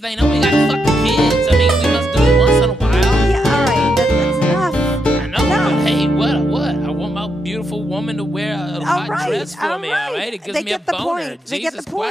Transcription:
0.19 upright bass D2, steel-string acoustic guitar D3 A3 D4 F4 A4
0.43 steel-string acoustic guitar G4
0.52 steel-string acoustic guitar D3 A3 D4 F4 A4
0.84 upright bass A1, steel-string acoustic guitar D3 A3 D4 F4 A4
1.08 steel-string acoustic guitar A#4
1.17 steel-string acoustic guitar D3 A3 D4 F4 A4
1.30 steel-string acoustic guitar C5
1.50 upright bass E2, steel-string acoustic guitar E3 B3 D4 G#4 B4
1.69 steel-string acoustic guitar D5
1.83 steel-string acoustic guitar E3 B3 D4 G#4 C#5
2.14 upright bass B1, steel-string acoustic guitar E3 B3 D4 G#4 B4
2.46 steel-string acoustic guitar E3 B3 D4 G#4
2.80 upright bass A1, steel-string acoustic guitar C#3 E3 A3 C#4 G4
2.93 steel-string acoustic guitar F#4
3.03 steel-string acoustic guitar G4
3.11 steel-string acoustic guitar C#3 E3 A3 C#4 G4
3.44 upright bass E1, steel-string acoustic guitar C#3 E3 A3 C#4 G4 A4
3.67 steel-string acoustic guitar A#4
3.76 steel-string acoustic guitar C#3 E3 A3 C#4 G4
3.97 steel-string acoustic guitar C5
4.09 upright bass D2, steel-string acoustic guitar D3 F3 C4 D4 A4
4.42 steel-string acoustic guitar D3 F3 C4 D4 A4
4.73 upright bass A1, steel-string acoustic guitar D3 F3 C4 D4 A4
5.05 steel-string acoustic guitar D3 F3 C4 D4 A4
5.37 upright bass D2, steel-string acoustic guitar D3 F3 C4 D4 A4

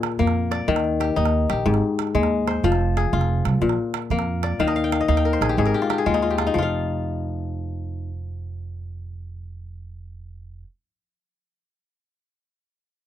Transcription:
Already playing: kora A#2 F4 G#4
0.03 calabash click
0.12 calabash click
0.19 upright bass F2, kora A#3, calabash thump
0.27 calabash click
0.51 kora D5, calabash click
0.68 upright bass D#2, kora D#3, calabash thump
0.76 calabash click
0.84 calabash click
1.00 kora G4, calabash click
1.16 upright bass D#2, kora D#4, calabash thump, calabash click
1.25 calabash click
1.50 upright bass A#1, kora G4, calabash click
1.66 upright bass G#1, kora G#2, calabash thump
1.74 calabash click
1.99 calabash click
2.07 calabash click
2.15 upright bass D#2, kora G#3, calabash thump
2.23 calabash click
2.48 kora C5, calabash click
2.64 upright bass F1, kora F3, calabash thump
2.72 calabash click
2.81 calabash click
2.97 kora G#4, calabash click
3.13 upright bass F1, kora F4, calabash thump, calabash click
3.21 calabash click
3.45 upright bass C2, calabash click
3.61 upright bass A#1, kora A#2, calabash thump
3.69 calabash click
3.94 calabash click
4.02 calabash click
4.10 upright bass F2, kora A#3, calabash thump
4.19 calabash click
4.43 kora D5, calabash click
4.59 upright bass D#2, kora D#3 F5, calabash thump, calabash click
4.67 kora D#5, calabash click
4.76 kora F5, calabash click
4.84 kora G5
4.92 kora F5, calabash click
5.01 kora D#5, calabash click
5.08 upright bass D#2, kora D#4 F5, calabash thump, calabash click
5.17 kora G5, calabash click
5.25 kora A#4, calabash click
5.33 kora C5
5.41 upright bass A#1, kora G#4, calabash click
5.49 kora G4, calabash click
5.57 upright bass G#1, kora G#2 G#4, calabash thump
5.66 kora A#4, calabash click
5.74 kora G4
5.82 kora F4
5.90 kora G4, calabash click
5.98 kora G#4
6.06 upright bass D#2, kora G#3 F4, calabash thump
6.14 kora D#4, calabash click
6.22 kora F4, calabash click
6.31 kora G4
6.38 kora F4, calabash click
6.47 kora D#4, calabash click
6.54 upright bass F1, kora F3, calabash thump
6.58 kora F4
6.63 kora F5

